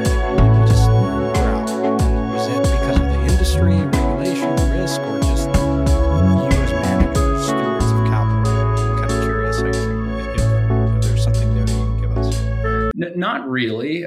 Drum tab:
HH |x-x-xxx-|x-x-xxx-|xxx-xxx-|x-xxx-x-|
SD |----r---|----r---|----r---|--------|
BD |o-o-o-o-|o-o-o-o-|o-o-o-o-|--------|

HH |x-xxx-x-|
SD |--------|
BD |--------|